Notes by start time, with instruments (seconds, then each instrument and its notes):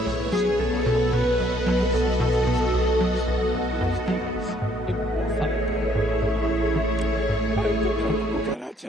Already playing: synth texture B4, string machine C#5
0.06 sub bass B1, analog synth bass B1, string machine B3
0.32 analog synth bass F#3, analog synth lead G#4
0.59 analog synth bass B1, analog synth lead A4
0.74 string machine F#4 A4
0.86 analog synth bass B2
1.13 analog synth bass B2, analog synth lead B4
1.33 string machine D#5
1.40 analog synth bass B1
1.66 analog synth bass F#3
1.93 analog synth bass B1, analog synth lead A4
2.20 analog synth bass B2
2.47 analog synth bass B2
2.74 analog synth bass B1
3.01 analog synth bass F#3
3.27 analog synth bass B1
3.54 analog synth bass B1
3.81 analog synth bass F#2
4.08 analog synth bass F#3
4.34 analog synth bass A1, sub bass A1, string machine A3
4.61 analog synth bass A2
4.88 analog synth bass A2
5.03 string machine E4
5.15 analog synth bass A1, string machine G#4
5.29 string machine C#5
5.41 analog synth bass E3
5.68 analog synth bass A1
5.95 analog synth bass A2
6.22 analog synth bass A2
6.48 analog synth bass A1
6.75 analog synth bass E3
7.02 analog synth bass A1
7.29 analog synth bass A2
7.56 analog synth bass A2
7.82 analog synth bass A1
8.09 analog synth bass E3
8.36 analog synth bass A1